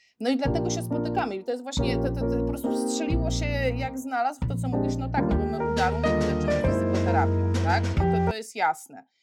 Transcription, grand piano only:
0, 0, Header, 1, 2, 480
1, 0, Start_track
1, 0, Key_signature, -3, "major"
1, 0, Tempo, 442935
1, 3, Time_signature, 3, 2, 24, 8
1, 9008, End_track
2, 0, Start_track
2, 0, Title_t, "Grand piano"
2, 0, Program_c, 0, 0
2, 485, Note_on_c, 0, 58, 42
2, 501, Note_on_c, 0, 65, 35
2, 504, Note_on_c, 0, 62, 35
2, 515, Note_on_c, 0, 67, 45
2, 766, Note_off_c, 0, 58, 0
2, 774, Note_off_c, 0, 65, 0
2, 775, Note_off_c, 0, 62, 0
2, 781, Note_off_c, 0, 67, 0
2, 980, Note_on_c, 0, 62, 36
2, 981, Note_on_c, 0, 58, 37
2, 984, Note_on_c, 0, 65, 36
2, 995, Note_on_c, 0, 70, 45
2, 1253, Note_off_c, 0, 62, 0
2, 1254, Note_off_c, 0, 58, 0
2, 1255, Note_off_c, 0, 65, 0
2, 1261, Note_off_c, 0, 70, 0
2, 1936, Note_on_c, 0, 58, 50
2, 1940, Note_on_c, 0, 61, 45
2, 1948, Note_on_c, 0, 65, 42
2, 1956, Note_on_c, 0, 67, 49
2, 2211, Note_off_c, 0, 58, 0
2, 2213, Note_off_c, 0, 61, 0
2, 2217, Note_off_c, 0, 65, 0
2, 2221, Note_off_c, 0, 67, 0
2, 2391, Note_on_c, 0, 58, 45
2, 2401, Note_on_c, 0, 61, 42
2, 2414, Note_on_c, 0, 65, 39
2, 2416, Note_on_c, 0, 70, 46
2, 2679, Note_off_c, 0, 58, 0
2, 2684, Note_off_c, 0, 61, 0
2, 2690, Note_off_c, 0, 65, 0
2, 2691, Note_off_c, 0, 70, 0
2, 2859, Note_on_c, 0, 58, 45
2, 2864, Note_on_c, 0, 60, 45
2, 2873, Note_on_c, 0, 63, 44
2, 2884, Note_on_c, 0, 67, 52
2, 4211, Note_off_c, 0, 58, 0
2, 4213, Note_off_c, 0, 60, 0
2, 4218, Note_off_c, 0, 63, 0
2, 4223, Note_off_c, 0, 67, 0
2, 5117, Note_on_c, 0, 56, 47
2, 5125, Note_on_c, 0, 62, 48
2, 5128, Note_on_c, 0, 60, 47
2, 5138, Note_on_c, 0, 67, 51
2, 5267, Note_off_c, 0, 56, 0
2, 5271, Note_off_c, 0, 62, 0
2, 5273, Note_off_c, 0, 60, 0
2, 5278, Note_off_c, 0, 67, 0
2, 5604, Note_on_c, 0, 39, 48
2, 5612, Note_on_c, 0, 58, 47
2, 5616, Note_on_c, 0, 55, 46
2, 5622, Note_on_c, 0, 62, 42
2, 5625, Note_on_c, 0, 65, 56
2, 5751, Note_off_c, 0, 39, 0
2, 5755, Note_off_c, 0, 58, 0
2, 5757, Note_off_c, 0, 55, 0
2, 5759, Note_off_c, 0, 62, 0
2, 5761, Note_off_c, 0, 65, 0
2, 5763, Note_on_c, 0, 67, 68
2, 6054, Note_off_c, 0, 67, 0
2, 6069, Note_on_c, 0, 70, 73
2, 6519, Note_off_c, 0, 70, 0
2, 6541, Note_on_c, 0, 75, 101
2, 6556, Note_on_c, 0, 55, 52
2, 6558, Note_on_c, 0, 58, 52
2, 6563, Note_on_c, 0, 50, 52
2, 6570, Note_on_c, 0, 65, 63
2, 6994, Note_off_c, 0, 75, 0
2, 7019, Note_on_c, 0, 74, 78
2, 7170, Note_off_c, 0, 55, 0
2, 7170, Note_off_c, 0, 58, 0
2, 7173, Note_off_c, 0, 50, 0
2, 7176, Note_off_c, 0, 65, 0
2, 7194, Note_on_c, 0, 72, 78
2, 7200, Note_off_c, 0, 74, 0
2, 7214, Note_on_c, 0, 56, 51
2, 7227, Note_on_c, 0, 58, 48
2, 7231, Note_on_c, 0, 63, 48
2, 7235, Note_on_c, 0, 64, 61
2, 7667, Note_on_c, 0, 70, 62
2, 7693, Note_off_c, 0, 72, 0
2, 8424, Note_off_c, 0, 70, 0
2, 8548, Note_off_c, 0, 56, 0
2, 8555, Note_off_c, 0, 58, 0
2, 8556, Note_off_c, 0, 63, 0
2, 8558, Note_off_c, 0, 64, 0
2, 8670, Note_on_c, 0, 67, 79
2, 8948, Note_off_c, 0, 67, 0
2, 8961, Note_on_c, 0, 70, 71
2, 9008, Note_off_c, 0, 70, 0
2, 9008, End_track
0, 0, End_of_file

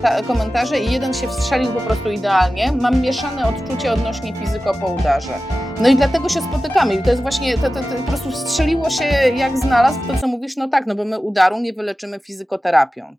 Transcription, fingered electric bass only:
0, 0, Header, 1, 2, 480
1, 0, Start_track
1, 0, Key_signature, -1, "major"
1, 0, Tempo, 515021
1, 1287, Time_signature, 4, 2, 24, 8
1, 9519, End_track
2, 0, Start_track
2, 0, Title_t, "Fingered electric bass"
2, 0, Program_c, 0, 33
2, 85, Note_on_c, 0, 48, 98
2, 271, Note_off_c, 0, 48, 0
2, 325, Note_on_c, 0, 36, 92
2, 511, Note_off_c, 0, 36, 0
2, 566, Note_on_c, 0, 48, 88
2, 665, Note_off_c, 0, 48, 0
2, 697, Note_on_c, 0, 48, 95
2, 783, Note_off_c, 0, 48, 0
2, 809, Note_on_c, 0, 43, 79
2, 994, Note_off_c, 0, 43, 0
2, 1049, Note_on_c, 0, 35, 88
2, 1234, Note_off_c, 0, 35, 0
2, 1287, Note_on_c, 0, 36, 117
2, 1472, Note_off_c, 0, 36, 0
2, 1528, Note_on_c, 0, 48, 101
2, 1626, Note_off_c, 0, 48, 0
2, 1656, Note_on_c, 0, 48, 83
2, 1770, Note_on_c, 0, 31, 95
2, 1784, Note_off_c, 0, 48, 0
2, 1954, Note_off_c, 0, 31, 0
2, 2010, Note_on_c, 0, 48, 105
2, 2194, Note_off_c, 0, 48, 0
2, 2248, Note_on_c, 0, 36, 90
2, 2433, Note_off_c, 0, 36, 0
2, 2491, Note_on_c, 0, 48, 88
2, 2588, Note_off_c, 0, 48, 0
2, 2611, Note_on_c, 0, 48, 79
2, 2700, Note_off_c, 0, 48, 0
2, 2730, Note_on_c, 0, 43, 74
2, 2914, Note_off_c, 0, 43, 0
2, 2971, Note_on_c, 0, 28, 79
2, 3155, Note_off_c, 0, 28, 0
2, 3210, Note_on_c, 0, 29, 108
2, 3394, Note_off_c, 0, 29, 0
2, 3451, Note_on_c, 0, 41, 99
2, 3548, Note_off_c, 0, 41, 0
2, 3576, Note_on_c, 0, 41, 94
2, 3663, Note_off_c, 0, 41, 0
2, 3690, Note_on_c, 0, 36, 86
2, 3874, Note_off_c, 0, 36, 0
2, 3933, Note_on_c, 0, 41, 88
2, 4168, Note_on_c, 0, 29, 93
2, 4182, Note_off_c, 0, 41, 0
2, 4353, Note_off_c, 0, 29, 0
2, 4415, Note_on_c, 0, 41, 91
2, 4511, Note_off_c, 0, 41, 0
2, 4540, Note_on_c, 0, 41, 91
2, 4625, Note_off_c, 0, 41, 0
2, 4655, Note_on_c, 0, 36, 82
2, 4837, Note_off_c, 0, 36, 0
2, 4893, Note_on_c, 0, 28, 75
2, 5077, Note_off_c, 0, 28, 0
2, 5130, Note_on_c, 0, 29, 112
2, 5315, Note_off_c, 0, 29, 0
2, 5370, Note_on_c, 0, 41, 111
2, 5468, Note_off_c, 0, 41, 0
2, 5501, Note_on_c, 0, 41, 90
2, 5586, Note_off_c, 0, 41, 0
2, 5613, Note_on_c, 0, 36, 86
2, 5797, Note_off_c, 0, 36, 0
2, 5855, Note_on_c, 0, 41, 98
2, 6038, Note_off_c, 0, 41, 0
2, 6085, Note_on_c, 0, 29, 97
2, 6272, Note_off_c, 0, 29, 0
2, 6334, Note_on_c, 0, 41, 94
2, 6430, Note_off_c, 0, 41, 0
2, 6463, Note_on_c, 0, 41, 94
2, 6547, Note_off_c, 0, 41, 0
2, 6573, Note_on_c, 0, 36, 83
2, 6756, Note_off_c, 0, 36, 0
2, 6816, Note_on_c, 0, 35, 93
2, 6998, Note_off_c, 0, 35, 0
2, 7050, Note_on_c, 0, 36, 111
2, 7235, Note_off_c, 0, 36, 0
2, 7294, Note_on_c, 0, 48, 108
2, 7390, Note_off_c, 0, 48, 0
2, 7426, Note_on_c, 0, 48, 90
2, 7509, Note_off_c, 0, 48, 0
2, 7531, Note_on_c, 0, 31, 90
2, 7715, Note_off_c, 0, 31, 0
2, 7775, Note_on_c, 0, 48, 104
2, 7958, Note_off_c, 0, 48, 0
2, 8005, Note_on_c, 0, 36, 94
2, 8192, Note_off_c, 0, 36, 0
2, 8255, Note_on_c, 0, 48, 96
2, 8351, Note_off_c, 0, 48, 0
2, 8379, Note_on_c, 0, 48, 83
2, 8465, Note_off_c, 0, 48, 0
2, 8489, Note_on_c, 0, 43, 84
2, 8674, Note_off_c, 0, 43, 0
2, 8735, Note_on_c, 0, 28, 91
2, 8917, Note_off_c, 0, 28, 0
2, 8968, Note_on_c, 0, 29, 108
2, 9153, Note_off_c, 0, 29, 0
2, 9209, Note_on_c, 0, 41, 103
2, 9307, Note_off_c, 0, 41, 0
2, 9337, Note_on_c, 0, 41, 100
2, 9423, Note_off_c, 0, 41, 0
2, 9452, Note_on_c, 0, 36, 82
2, 9519, Note_off_c, 0, 36, 0
2, 9519, End_track
0, 0, End_of_file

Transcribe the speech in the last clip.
komentarze i jeden się wstrzelił po prostu idealnie. Mam mieszane odczucie odnośnie fizyko po udarze. No i dlatego się spotykamy i to jest właśnie, to, to, to po prostu wstrzeliło się jak znalazł to, co mówisz, no tak, no bo my udaru nie wyleczymy fizykoterapią,